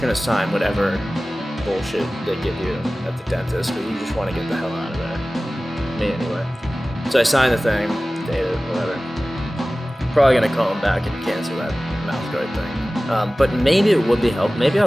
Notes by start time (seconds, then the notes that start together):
Already playing: G#4 B4 E5
0.01 E2 B2
0.11 kick
0.24 E2 B2
0.31 E2 B2 E3, snare, tambourine, crash
0.52 D3 A3 D4 F#5
0.64 kick
0.74 G2 D3 G3 E5, kick, crash
0.91 F#5
0.95 A2 E3, kick
1.07 E2 B2
1.15 E3 B3 E4 G#5, snare, tambourine, crash
1.31 B5
1.39 D3 A3 D4
1.51 G#4 B4
1.57 E2 B2 E3 E5, kick, crash
1.79 kick
2.00 E2 B2, snare, tambourine, crash
2.11 D3 A3
2.22 E2 B2 E3
2.42 kick, crash
2.63 D3 A3, kick
2.75 E2 B2
2.83 E2 B2, snare, tambourine, crash
2.96 E2 B2
3.27 E2 B2, kick, crash
3.38 E2 B2
3.48 kick
3.58 E2 B2
3.67 E2 B2 E3, snare, tambourine, crash
3.91 D3 A3 D4
4.09 E2 B2, kick, crash
4.31 E3 B3 E4, kick
4.50 snare, tambourine, crash
4.84 E2 B2
4.90 E2 B2 G#4 B4 E5, kick
4.95 E3, crash
5.15 kick
5.35 E2 B2, snare, tambourine, crash
5.47 D3 A3
5.57 E2 B2 E3
5.77 kick, crash
5.99 D3 A3, kick
6.09 E2 B2
6.19 E2 B2, snare, tambourine, crash
6.31 E2 B2
6.63 E2 B2, kick, crash
6.72 E2 B2
6.84 kick
6.95 E2 B2
7.05 E2 B2 E3, snare, tambourine, crash
7.23 D3 A3 D5
7.28 D4
7.38 kick
7.45 E5, kick, crash
7.49 E2 B2
7.65 G#5
7.70 E3 B3 E4, kick
7.85 B5
7.90 snare, tambourine, crash
8.22 E2 B2
8.28 E2 G#4 B4 E5
8.32 B2 E3, kick, crash
8.54 kick
8.74 E2 B2, snare, tambourine, crash
8.84 D3 A3
8.95 E2 B2 E3
9.16 kick, crash
9.36 D3 A3, kick
9.47 E2 B2
9.56 E2 B2, snare, tambourine, crash
9.68 E2 B2
9.99 E2 B2, kick, crash
10.10 E2 B2
10.22 kick
10.30 E2 B2
10.40 E2 B2 E3, snare, tambourine, crash
10.62 D3 A3 D4
10.83 E2 B2, kick, crash
11.06 E3 B3 E4, kick
11.26 snare, tambourine, crash
11.58 E2 B2
11.67 E2 B2 E3 G#4 B4 F#5, kick, crash
11.91 kick
12.12 E2 B2, snare, tambourine, crash
12.21 D3 A3
12.32 E2 B2 E3
12.54 kick, crash
12.73 D3 A3, kick
12.86 E2 B2
12.94 E2 B2, snare, tambourine, crash
13.05 E2 B2
13.38 E2 B2, kick, crash
13.49 E2 B2
13.60 kick
13.68 E2 B2
13.78 E2 B2 E3, snare, tambourine, crash
14.00 D3 A3 D4
14.13 kick
14.21 G2 D3 G3, kick, snare
14.42 A2 E3, high tom
14.53 E2 B2
14.64 E3 B3 E4, mid tom, tambourine
14.77 mid tom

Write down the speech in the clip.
gonna sign whatever bullshit they give you at the dentist because you just want to get the hell out of there. Me anyway. So i signed the thing date it Probably gonna call him back and cancel that mouth guard thing. Um, but maybe it would be helpful. Maybe I